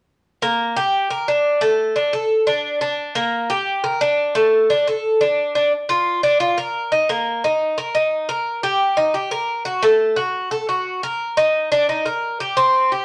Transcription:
0, 0, Header, 1, 2, 480
1, 0, Start_track
1, 0, Tempo, 342466
1, 345, Time_signature, 4, 2, 24, 8
1, 18282, End_track
2, 0, Start_track
2, 0, Title_t, "Cuban tres"
2, 0, Program_c, 0, 25
2, 592, Note_on_c, 0, 58, 73
2, 1054, Note_off_c, 0, 58, 0
2, 1072, Note_on_c, 0, 67, 70
2, 1534, Note_off_c, 0, 67, 0
2, 1548, Note_on_c, 0, 70, 61
2, 1779, Note_off_c, 0, 70, 0
2, 1795, Note_on_c, 0, 62, 61
2, 2256, Note_off_c, 0, 62, 0
2, 2259, Note_on_c, 0, 57, 73
2, 2727, Note_off_c, 0, 57, 0
2, 2744, Note_on_c, 0, 62, 58
2, 2977, Note_off_c, 0, 62, 0
2, 2987, Note_on_c, 0, 69, 66
2, 3451, Note_off_c, 0, 69, 0
2, 3459, Note_on_c, 0, 62, 64
2, 3923, Note_off_c, 0, 62, 0
2, 3940, Note_on_c, 0, 62, 67
2, 4407, Note_off_c, 0, 62, 0
2, 4419, Note_on_c, 0, 58, 73
2, 4886, Note_off_c, 0, 58, 0
2, 4903, Note_on_c, 0, 67, 73
2, 5367, Note_off_c, 0, 67, 0
2, 5378, Note_on_c, 0, 70, 65
2, 5612, Note_off_c, 0, 70, 0
2, 5619, Note_on_c, 0, 62, 69
2, 6085, Note_off_c, 0, 62, 0
2, 6097, Note_on_c, 0, 57, 79
2, 6564, Note_off_c, 0, 57, 0
2, 6587, Note_on_c, 0, 62, 62
2, 6815, Note_off_c, 0, 62, 0
2, 6832, Note_on_c, 0, 69, 61
2, 7291, Note_off_c, 0, 69, 0
2, 7300, Note_on_c, 0, 62, 61
2, 7764, Note_off_c, 0, 62, 0
2, 7782, Note_on_c, 0, 62, 63
2, 8012, Note_off_c, 0, 62, 0
2, 8257, Note_on_c, 0, 65, 69
2, 8722, Note_off_c, 0, 65, 0
2, 8735, Note_on_c, 0, 62, 68
2, 8966, Note_off_c, 0, 62, 0
2, 8971, Note_on_c, 0, 65, 65
2, 9206, Note_off_c, 0, 65, 0
2, 9217, Note_on_c, 0, 70, 67
2, 9681, Note_off_c, 0, 70, 0
2, 9696, Note_on_c, 0, 63, 60
2, 9928, Note_off_c, 0, 63, 0
2, 9943, Note_on_c, 0, 58, 77
2, 10404, Note_off_c, 0, 58, 0
2, 10431, Note_on_c, 0, 63, 63
2, 10888, Note_off_c, 0, 63, 0
2, 10900, Note_on_c, 0, 70, 65
2, 11130, Note_off_c, 0, 70, 0
2, 11137, Note_on_c, 0, 63, 66
2, 11601, Note_off_c, 0, 63, 0
2, 11617, Note_on_c, 0, 70, 66
2, 12081, Note_off_c, 0, 70, 0
2, 12099, Note_on_c, 0, 67, 72
2, 12562, Note_off_c, 0, 67, 0
2, 12571, Note_on_c, 0, 63, 69
2, 12805, Note_off_c, 0, 63, 0
2, 12813, Note_on_c, 0, 67, 59
2, 13046, Note_off_c, 0, 67, 0
2, 13052, Note_on_c, 0, 70, 70
2, 13519, Note_off_c, 0, 70, 0
2, 13528, Note_on_c, 0, 66, 69
2, 13764, Note_off_c, 0, 66, 0
2, 13772, Note_on_c, 0, 57, 86
2, 14239, Note_off_c, 0, 57, 0
2, 14246, Note_on_c, 0, 66, 66
2, 14716, Note_off_c, 0, 66, 0
2, 14734, Note_on_c, 0, 69, 63
2, 14968, Note_off_c, 0, 69, 0
2, 14978, Note_on_c, 0, 66, 58
2, 15443, Note_off_c, 0, 66, 0
2, 15463, Note_on_c, 0, 70, 68
2, 15926, Note_off_c, 0, 70, 0
2, 15939, Note_on_c, 0, 63, 76
2, 16404, Note_off_c, 0, 63, 0
2, 16422, Note_on_c, 0, 62, 76
2, 16653, Note_off_c, 0, 62, 0
2, 16666, Note_on_c, 0, 63, 57
2, 16896, Note_off_c, 0, 63, 0
2, 16897, Note_on_c, 0, 70, 57
2, 17364, Note_off_c, 0, 70, 0
2, 17384, Note_on_c, 0, 67, 65
2, 17614, Note_on_c, 0, 60, 75
2, 17615, Note_off_c, 0, 67, 0
2, 18083, Note_off_c, 0, 60, 0
2, 18107, Note_on_c, 0, 67, 54
2, 18282, Note_off_c, 0, 67, 0
2, 18282, End_track
0, 0, End_of_file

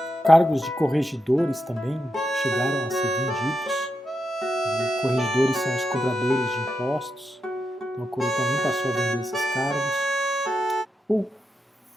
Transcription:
0, 0, Header, 1, 3, 480
1, 0, Start_track
1, 0, Key_signature, 3, "minor"
1, 0, Tempo, 757576
1, 1351, Time_signature, 4, 2, 24, 8
1, 6877, End_track
2, 0, Start_track
2, 0, Title_t, "Harmonica"
2, 0, Program_c, 0, 22
2, 0, Note_on_c, 0, 71, 68
2, 134, Note_off_c, 0, 71, 0
2, 1365, Note_on_c, 0, 73, 90
2, 1813, Note_off_c, 0, 73, 0
2, 1848, Note_on_c, 0, 73, 87
2, 2091, Note_on_c, 0, 74, 87
2, 2101, Note_off_c, 0, 73, 0
2, 2322, Note_off_c, 0, 74, 0
2, 2335, Note_on_c, 0, 73, 74
2, 2436, Note_off_c, 0, 73, 0
2, 2576, Note_on_c, 0, 76, 98
2, 3289, Note_on_c, 0, 74, 89
2, 3298, Note_off_c, 0, 76, 0
2, 3526, Note_on_c, 0, 73, 77
2, 3535, Note_off_c, 0, 74, 0
2, 3768, Note_on_c, 0, 71, 70
2, 3778, Note_off_c, 0, 73, 0
2, 4480, Note_off_c, 0, 71, 0
2, 5200, Note_on_c, 0, 73, 97
2, 5650, Note_off_c, 0, 73, 0
2, 5681, Note_on_c, 0, 73, 79
2, 5782, Note_off_c, 0, 73, 0
2, 5919, Note_on_c, 0, 74, 92
2, 6156, Note_on_c, 0, 73, 97
2, 6166, Note_off_c, 0, 74, 0
2, 6634, Note_on_c, 0, 69, 78
2, 6643, Note_off_c, 0, 73, 0
2, 6877, Note_off_c, 0, 69, 0
2, 6877, End_track
3, 0, Start_track
3, 0, Title_t, "Ukulele"
3, 0, Program_c, 1, 24
3, 0, Note_on_c, 1, 64, 54
3, 0, Note_on_c, 1, 71, 73
3, 0, Note_on_c, 1, 76, 61
3, 154, Note_off_c, 1, 76, 0
3, 156, Note_on_c, 1, 76, 57
3, 387, Note_off_c, 1, 71, 0
3, 394, Note_on_c, 1, 71, 61
3, 874, Note_off_c, 1, 64, 0
3, 874, Note_on_c, 1, 64, 59
3, 1114, Note_off_c, 1, 64, 0
3, 1116, Note_on_c, 1, 64, 51
3, 1353, Note_off_c, 1, 71, 0
3, 1357, Note_on_c, 1, 69, 68
3, 1596, Note_on_c, 1, 66, 49
3, 1615, Note_off_c, 1, 64, 0
3, 1615, Note_off_c, 1, 76, 0
3, 1838, Note_off_c, 1, 66, 0
3, 1838, Note_on_c, 1, 66, 50
3, 2076, Note_off_c, 1, 69, 0
3, 2076, Note_on_c, 1, 69, 60
3, 2317, Note_off_c, 1, 69, 0
3, 2319, Note_on_c, 1, 73, 69
3, 2794, Note_off_c, 1, 66, 0
3, 2797, Note_on_c, 1, 66, 64
3, 3034, Note_off_c, 1, 66, 0
3, 3036, Note_on_c, 1, 66, 50
3, 3275, Note_off_c, 1, 73, 0
3, 3277, Note_on_c, 1, 69, 66
3, 3511, Note_off_c, 1, 66, 0
3, 3514, Note_on_c, 1, 66, 53
3, 3750, Note_off_c, 1, 66, 0
3, 3750, Note_on_c, 1, 66, 54
3, 3992, Note_off_c, 1, 69, 0
3, 3992, Note_on_c, 1, 69, 62
3, 4226, Note_off_c, 1, 69, 0
3, 4228, Note_on_c, 1, 74, 62
3, 4708, Note_off_c, 1, 66, 0
3, 4710, Note_on_c, 1, 66, 55
3, 4944, Note_off_c, 1, 66, 0
3, 4946, Note_on_c, 1, 66, 45
3, 5190, Note_off_c, 1, 74, 0
3, 5195, Note_on_c, 1, 69, 59
3, 5432, Note_off_c, 1, 66, 0
3, 5432, Note_on_c, 1, 66, 52
3, 5663, Note_off_c, 1, 66, 0
3, 5671, Note_on_c, 1, 66, 55
3, 5902, Note_off_c, 1, 69, 0
3, 5910, Note_on_c, 1, 69, 62
3, 6148, Note_on_c, 1, 73, 68
3, 6621, Note_off_c, 1, 66, 0
3, 6628, Note_on_c, 1, 66, 62
3, 6865, Note_off_c, 1, 66, 0
3, 6877, Note_off_c, 1, 69, 0
3, 6877, Note_off_c, 1, 73, 0
3, 6877, End_track
0, 0, End_of_file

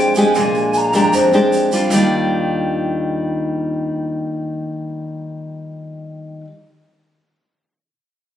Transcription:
0, 0, Header, 1, 5, 480
1, 0, Start_track
1, 0, Key_signature, -3, "major"
1, 0, Tempo, 390625
1, 429, Time_signature, 4, 2, 24, 8
1, 10280, End_track
2, 0, Start_track
2, 0, Title_t, "Flute"
2, 0, Program_c, 0, 73
2, 0, Note_on_c, 0, 79, 76
2, 201, Note_off_c, 0, 79, 0
2, 209, Note_on_c, 0, 80, 65
2, 954, Note_on_c, 0, 82, 64
2, 972, Note_off_c, 0, 80, 0
2, 1411, Note_off_c, 0, 82, 0
2, 10280, End_track
3, 0, Start_track
3, 0, Title_t, "Nylon-string guitar"
3, 0, Program_c, 1, 24
3, 0, Note_on_c, 1, 41, 52
3, 0, Note_on_c, 1, 56, 53
3, 0, Note_on_c, 1, 62, 58
3, 0, Note_on_c, 1, 67, 58
3, 163, Note_off_c, 1, 56, 0
3, 167, Note_off_c, 1, 62, 0
3, 170, Note_off_c, 1, 67, 0
3, 210, Note_on_c, 1, 56, 58
3, 217, Note_on_c, 1, 62, 49
3, 225, Note_on_c, 1, 67, 64
3, 402, Note_off_c, 1, 56, 0
3, 402, Note_off_c, 1, 62, 0
3, 408, Note_off_c, 1, 67, 0
3, 414, Note_off_c, 1, 41, 0
3, 440, Note_on_c, 1, 56, 47
3, 446, Note_on_c, 1, 46, 45
3, 454, Note_on_c, 1, 62, 45
3, 1116, Note_off_c, 1, 56, 0
3, 1122, Note_off_c, 1, 62, 0
3, 1160, Note_on_c, 1, 56, 57
3, 1166, Note_on_c, 1, 62, 57
3, 1174, Note_on_c, 1, 67, 49
3, 1372, Note_off_c, 1, 46, 0
3, 1403, Note_on_c, 1, 41, 48
3, 1596, Note_off_c, 1, 56, 0
3, 1597, Note_off_c, 1, 62, 0
3, 1602, Note_off_c, 1, 67, 0
3, 1639, Note_on_c, 1, 56, 52
3, 1644, Note_on_c, 1, 62, 52
3, 1646, Note_on_c, 1, 67, 55
3, 2075, Note_off_c, 1, 56, 0
3, 2077, Note_off_c, 1, 62, 0
3, 2079, Note_off_c, 1, 67, 0
3, 2121, Note_on_c, 1, 55, 48
3, 2128, Note_on_c, 1, 62, 51
3, 2135, Note_on_c, 1, 65, 58
3, 2331, Note_off_c, 1, 41, 0
3, 2342, Note_on_c, 1, 51, 52
3, 2354, Note_off_c, 1, 55, 0
3, 2369, Note_on_c, 1, 55, 50
3, 2379, Note_off_c, 1, 62, 0
3, 2394, Note_on_c, 1, 62, 54
3, 2405, Note_off_c, 1, 65, 0
3, 2420, Note_on_c, 1, 65, 54
3, 7922, Note_off_c, 1, 51, 0
3, 7949, Note_off_c, 1, 55, 0
3, 7974, Note_off_c, 1, 62, 0
3, 8001, Note_off_c, 1, 65, 0
3, 10280, End_track
4, 0, Start_track
4, 0, Title_t, "Upright bass"
4, 0, Program_c, 2, 32
4, 0, Note_on_c, 2, 41, 69
4, 382, Note_off_c, 2, 41, 0
4, 435, Note_on_c, 2, 34, 96
4, 1102, Note_off_c, 2, 34, 0
4, 1146, Note_on_c, 2, 41, 79
4, 1370, Note_off_c, 2, 41, 0
4, 1388, Note_on_c, 2, 41, 61
4, 1611, Note_off_c, 2, 41, 0
4, 1621, Note_on_c, 2, 41, 62
4, 2295, Note_off_c, 2, 41, 0
4, 2333, Note_on_c, 2, 39, 91
4, 7865, Note_off_c, 2, 39, 0
4, 10280, End_track
5, 0, Start_track
5, 0, Title_t, "Drums"
5, 186, Note_on_c, 9, 82, 53
5, 309, Note_off_c, 9, 82, 0
5, 427, Note_on_c, 9, 82, 50
5, 550, Note_off_c, 9, 82, 0
5, 672, Note_on_c, 9, 82, 21
5, 795, Note_off_c, 9, 82, 0
5, 905, Note_on_c, 9, 82, 41
5, 1028, Note_off_c, 9, 82, 0
5, 1147, Note_on_c, 9, 82, 49
5, 1270, Note_off_c, 9, 82, 0
5, 1390, Note_on_c, 9, 82, 53
5, 1513, Note_off_c, 9, 82, 0
5, 1633, Note_on_c, 9, 82, 23
5, 1756, Note_off_c, 9, 82, 0
5, 1874, Note_on_c, 9, 82, 46
5, 1997, Note_off_c, 9, 82, 0
5, 2113, Note_on_c, 9, 82, 52
5, 2236, Note_off_c, 9, 82, 0
5, 2345, Note_on_c, 9, 82, 75
5, 2468, Note_off_c, 9, 82, 0
5, 10280, End_track
0, 0, End_of_file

